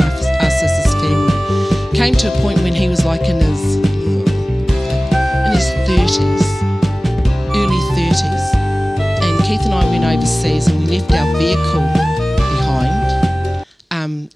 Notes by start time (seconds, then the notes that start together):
Already playing: G5
0.00 C2 G3 C4 E4 C5 F5, snare, ride
0.21 C2 C4 E4 C5 E5
0.42 C2 G3 C4 E4 C5, snare, ride
0.64 F1
0.85 G1 G2 D3 G3 D4 G4 A4 D5, kick, ride
1.07 G1 D5
1.28 G1 G3 D4 G4 A4, snare, ride
1.49 G2 G3 D4 G4 A4
1.70 G1 G3 D4 G4 A4, snare, ride
1.92 D2 G3 D4 G4 A4
2.13 C2 C3 G3 C4 E4 C5, kick, crash
2.34 C2, ride
2.55 C2 G3 C4 E4 C5, snare, ride
2.77 C2 C4 E4 C5
2.98 C2 G3 C4 E4, snare, ride
3.02 C5
3.21 C2 C4 E4 C5
3.41 G1 G2 D3 G3 D4 G4 A4, kick, ride
3.63 G1
3.83 G1 G3 D4 G4 A4, snare, ride
4.06 G2
4.26 G1 G3 D4 G4 A4, snare, ride
4.48 B1
4.68 C2 C3 G3 C4 E4 C5, kick, crash
4.90 C2, ride
5.11 C2 G3 C4 E4 C5 G5, snare, ride
5.33 C2 C4 E4 C5
5.46 E5
5.54 C2 G3 C4 E4 C5, snare, ride
5.76 C2 C4 E4 C5
5.88 C5
5.97 G1 G2 D3 G3 D4 G4 A4, kick, ride
6.19 G1
6.40 G1 G3 D4 G4 A4, snare, ride
6.61 G2
6.82 G1 G3 D4 G4 A4, snare, ride
7.04 A#1 G3 D4 G4 A4, snare
7.18 floor tom
7.25 C2 C3 E3 G3 C4 D4 G4, kick, ride
7.47 C2 D6
7.68 C2 G3 C4 D4 G4 C6, ride
7.89 C2 G3 C4 D4 G4 A5
8.10 F#1 G3 C4 D4 G4 G5, snare, ride
8.31 G3 C4 D4 G4, ride
8.53 G1 G2 D3 G3 D4 G4 A4, kick, ride
8.96 G1 G3 D4 G4 A4 E5, ride
9.17 G1 G3 D4 G4 A4 D5
9.39 G1 G3 D4 G4 A4, snare, ride
9.60 C2, ride
9.81 A#1 A#2 D3 F3 A#3 D4 G4, kick, crash
10.02 A#1
10.24 A#1 F3 A#3 D4 G4, ride
10.44 A#1 F3 A#3 D4 G4
10.67 F2 F3 A#3 D4 G4, snare, ride
10.87 F3 A#3 D4 G4, ride
11.08 D#2 D#3 F3 A#3 F4 A#4 A5, kick, ride
11.34 D#5
11.50 D#2 F3 A#3 F4 A#4, ride
11.55 D5
11.74 D#2 G5
11.93 D#2 F3 A#3 F4 A#4, snare, ride
11.98 A5
12.16 A#1 D#5, ride
12.37 C2 C3 E3 G3 C4 D4 G4 D5, kick, crash
12.59 C2 G5
12.79 C2 G3 C4 D4 G4 G5, ride
13.01 C2 G3 C4 D4 G4
13.21 F1 G3 C4 D4 G4, snare, ride
13.44 G3 C4 D4 G4, ride